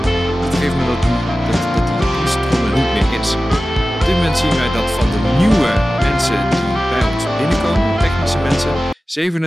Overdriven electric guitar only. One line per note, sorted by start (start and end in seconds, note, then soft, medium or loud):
0.04 0.79 F2 medium
0.04 0.79 C3 medium
0.04 0.52 F3 medium
0.04 0.54 A3 medium
0.04 0.55 C4 medium
0.04 0.56 F4 medium
0.53 0.81 F3 medium
0.53 0.80 A3 medium
0.53 0.80 C4 medium
0.53 0.78 F4 medium
0.79 1.04 F3 medium
0.79 1.04 A3 medium
0.79 1.06 C4 medium
0.79 1.02 F4 medium
1.04 1.53 A#2 loud
1.04 1.54 D3 loud
1.04 1.31 A#3 loud
1.04 1.29 D4 loud
1.04 1.27 F4 loud
1.28 1.56 D4 medium
1.28 1.57 F4 medium
1.32 1.55 A#3 medium
1.54 2.02 A#2 medium
1.54 2.03 D3 loud
1.54 2.03 A#3 medium
1.54 2.04 D4 medium
1.54 2.04 F4 loud
2.03 2.78 C3 medium
2.03 2.51 F3 medium
2.03 2.52 G3 medium
2.03 2.54 C4 medium
2.03 2.55 F4 medium
2.52 3.01 F3 medium
2.52 2.79 G3 medium
2.52 2.78 C4 medium
2.52 2.75 F4 medium
2.76 3.02 G3 medium
2.76 3.04 C4 medium
2.76 3.01 F4 medium
3.02 3.49 A2 medium
3.02 3.50 E3 medium
3.02 3.29 A3 loud
3.02 3.29 C4 loud
3.02 3.26 E4 loud
3.27 3.51 A3 medium
3.27 3.53 C4 medium
3.27 3.53 E4 medium
3.50 4.00 A2 loud
3.50 3.99 E3 medium
3.50 4.00 A3 loud
3.50 4.02 C4 loud
3.50 4.02 E4 loud
4.00 4.50 F3 medium
4.00 4.51 A3 medium
4.00 4.53 C4 medium
4.00 4.54 F4 medium
4.51 5.00 F3 medium
4.51 4.76 A3 medium
4.51 4.75 C4 medium
4.51 4.73 F4 medium
4.75 5.01 A3 medium
4.75 5.03 C4 medium
4.75 4.99 F4 medium
5.00 5.49 A#2 loud
5.00 5.51 D3 medium
5.00 5.27 A#3 loud
5.00 5.26 D4 loud
5.00 5.23 F4 loud
5.25 5.51 A#3 medium
5.25 5.53 D4 medium
5.25 5.54 F4 medium
5.51 6.00 A#2 medium
5.51 6.00 D3 medium
5.51 6.01 A#3 loud
5.51 6.02 D4 loud
5.55 6.02 F4 loud
6.00 6.76 C3 medium
6.00 6.50 F3 medium
6.00 6.51 G3 medium
6.00 6.53 C4 medium
6.00 6.53 F4 medium
6.51 7.00 F3 medium
6.51 6.78 G3 medium
6.51 6.77 C4 medium
6.51 6.74 F4 medium
6.76 7.01 G3 medium
6.76 7.03 C4 medium
6.76 7.00 F4 medium
7.01 7.50 A2 medium
7.01 7.51 E3 medium
7.01 7.29 A3 loud
7.01 7.28 C4 loud
7.01 7.26 E4 medium
7.27 7.52 A3 medium
7.27 7.54 C4 medium
7.27 7.53 E4 medium
7.51 8.00 A2 medium
7.51 8.00 E3 loud
7.51 8.01 A3 medium
7.51 8.03 C4 loud
7.51 8.01 E4 loud
8.01 8.76 F2 medium
8.01 8.76 C3 medium
8.01 8.49 F3 medium
8.01 8.51 A3 medium
8.01 8.52 C4 medium
8.01 8.53 F4 medium
8.50 8.78 F3 medium
8.50 8.76 A3 medium
8.50 8.76 C4 medium
8.54 8.74 F4 medium
8.76 8.93 F3 medium
8.76 8.93 A3 medium
8.76 8.93 C4 medium
8.76 8.93 F4 medium